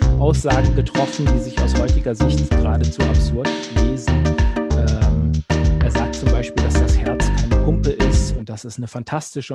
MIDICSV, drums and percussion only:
0, 0, Header, 1, 2, 480
1, 0, Start_track
1, 0, Key_signature, -3, "major"
1, 0, Tempo, 625000
1, 12, Time_signature, 4, 2, 24, 8
1, 6468, End_track
2, 0, Start_track
2, 0, Title_t, "Drums"
2, 12, Note_on_c, 9, 36, 126
2, 12, Note_on_c, 9, 82, 61
2, 89, Note_off_c, 9, 36, 0
2, 89, Note_off_c, 9, 82, 0
2, 258, Note_on_c, 9, 82, 56
2, 335, Note_off_c, 9, 82, 0
2, 387, Note_on_c, 9, 37, 119
2, 392, Note_on_c, 9, 82, 80
2, 464, Note_off_c, 9, 37, 0
2, 469, Note_off_c, 9, 82, 0
2, 492, Note_on_c, 9, 36, 99
2, 492, Note_on_c, 9, 82, 73
2, 569, Note_off_c, 9, 36, 0
2, 569, Note_off_c, 9, 82, 0
2, 729, Note_on_c, 9, 37, 102
2, 740, Note_on_c, 9, 46, 81
2, 740, Note_on_c, 9, 82, 61
2, 806, Note_off_c, 9, 37, 0
2, 816, Note_off_c, 9, 46, 0
2, 816, Note_off_c, 9, 82, 0
2, 865, Note_on_c, 9, 82, 77
2, 941, Note_off_c, 9, 82, 0
2, 970, Note_on_c, 9, 36, 119
2, 979, Note_on_c, 9, 82, 90
2, 1046, Note_off_c, 9, 36, 0
2, 1056, Note_off_c, 9, 82, 0
2, 1204, Note_on_c, 9, 82, 60
2, 1209, Note_on_c, 9, 37, 93
2, 1281, Note_off_c, 9, 82, 0
2, 1286, Note_off_c, 9, 37, 0
2, 1346, Note_on_c, 9, 82, 77
2, 1423, Note_off_c, 9, 82, 0
2, 1443, Note_on_c, 9, 82, 70
2, 1453, Note_on_c, 9, 36, 97
2, 1520, Note_off_c, 9, 82, 0
2, 1530, Note_off_c, 9, 36, 0
2, 1691, Note_on_c, 9, 82, 50
2, 1768, Note_off_c, 9, 82, 0
2, 1819, Note_on_c, 9, 82, 77
2, 1896, Note_off_c, 9, 82, 0
2, 1930, Note_on_c, 9, 82, 63
2, 1931, Note_on_c, 9, 36, 121
2, 2007, Note_off_c, 9, 82, 0
2, 2008, Note_off_c, 9, 36, 0
2, 2177, Note_on_c, 9, 82, 57
2, 2253, Note_off_c, 9, 82, 0
2, 2308, Note_on_c, 9, 37, 122
2, 2312, Note_on_c, 9, 82, 87
2, 2384, Note_off_c, 9, 37, 0
2, 2389, Note_off_c, 9, 82, 0
2, 2412, Note_on_c, 9, 36, 101
2, 2413, Note_on_c, 9, 82, 76
2, 2489, Note_off_c, 9, 36, 0
2, 2489, Note_off_c, 9, 82, 0
2, 2649, Note_on_c, 9, 37, 98
2, 2659, Note_on_c, 9, 46, 89
2, 2659, Note_on_c, 9, 82, 60
2, 2725, Note_off_c, 9, 37, 0
2, 2736, Note_off_c, 9, 46, 0
2, 2736, Note_off_c, 9, 82, 0
2, 2785, Note_on_c, 9, 82, 78
2, 2861, Note_off_c, 9, 82, 0
2, 2889, Note_on_c, 9, 36, 126
2, 2898, Note_on_c, 9, 82, 89
2, 2966, Note_off_c, 9, 36, 0
2, 2975, Note_off_c, 9, 82, 0
2, 3125, Note_on_c, 9, 82, 59
2, 3130, Note_on_c, 9, 37, 99
2, 3202, Note_off_c, 9, 82, 0
2, 3207, Note_off_c, 9, 37, 0
2, 3267, Note_on_c, 9, 82, 77
2, 3343, Note_off_c, 9, 82, 0
2, 3365, Note_on_c, 9, 82, 71
2, 3367, Note_on_c, 9, 37, 97
2, 3373, Note_on_c, 9, 36, 99
2, 3441, Note_off_c, 9, 82, 0
2, 3444, Note_off_c, 9, 37, 0
2, 3450, Note_off_c, 9, 36, 0
2, 3612, Note_on_c, 9, 82, 47
2, 3689, Note_off_c, 9, 82, 0
2, 3742, Note_on_c, 9, 82, 75
2, 3819, Note_off_c, 9, 82, 0
2, 3852, Note_on_c, 9, 36, 127
2, 3852, Note_on_c, 9, 82, 63
2, 3929, Note_off_c, 9, 36, 0
2, 3929, Note_off_c, 9, 82, 0
2, 4099, Note_on_c, 9, 82, 54
2, 4176, Note_off_c, 9, 82, 0
2, 4229, Note_on_c, 9, 37, 122
2, 4234, Note_on_c, 9, 82, 83
2, 4305, Note_off_c, 9, 37, 0
2, 4310, Note_off_c, 9, 82, 0
2, 4333, Note_on_c, 9, 36, 97
2, 4334, Note_on_c, 9, 82, 71
2, 4410, Note_off_c, 9, 36, 0
2, 4411, Note_off_c, 9, 82, 0
2, 4461, Note_on_c, 9, 45, 97
2, 4538, Note_off_c, 9, 45, 0
2, 4571, Note_on_c, 9, 37, 96
2, 4582, Note_on_c, 9, 82, 59
2, 4648, Note_off_c, 9, 37, 0
2, 4659, Note_off_c, 9, 82, 0
2, 4707, Note_on_c, 9, 82, 73
2, 4784, Note_off_c, 9, 82, 0
2, 4810, Note_on_c, 9, 36, 123
2, 4821, Note_on_c, 9, 82, 92
2, 4887, Note_off_c, 9, 36, 0
2, 4898, Note_off_c, 9, 82, 0
2, 5047, Note_on_c, 9, 82, 59
2, 5051, Note_on_c, 9, 37, 93
2, 5123, Note_off_c, 9, 82, 0
2, 5128, Note_off_c, 9, 37, 0
2, 5185, Note_on_c, 9, 45, 102
2, 5187, Note_on_c, 9, 82, 76
2, 5262, Note_off_c, 9, 45, 0
2, 5264, Note_off_c, 9, 82, 0
2, 5286, Note_on_c, 9, 82, 70
2, 5293, Note_on_c, 9, 36, 94
2, 5362, Note_off_c, 9, 82, 0
2, 5370, Note_off_c, 9, 36, 0
2, 5528, Note_on_c, 9, 37, 107
2, 5532, Note_on_c, 9, 82, 49
2, 5605, Note_off_c, 9, 37, 0
2, 5609, Note_off_c, 9, 82, 0
2, 5662, Note_on_c, 9, 82, 73
2, 5739, Note_off_c, 9, 82, 0
2, 5771, Note_on_c, 9, 36, 125
2, 5771, Note_on_c, 9, 82, 64
2, 5847, Note_off_c, 9, 82, 0
2, 5848, Note_off_c, 9, 36, 0
2, 6018, Note_on_c, 9, 82, 55
2, 6095, Note_off_c, 9, 82, 0
2, 6147, Note_on_c, 9, 37, 121
2, 6152, Note_on_c, 9, 82, 83
2, 6224, Note_off_c, 9, 37, 0
2, 6229, Note_off_c, 9, 82, 0
2, 6252, Note_on_c, 9, 36, 99
2, 6252, Note_on_c, 9, 82, 73
2, 6328, Note_off_c, 9, 36, 0
2, 6329, Note_off_c, 9, 82, 0
2, 6468, End_track
0, 0, End_of_file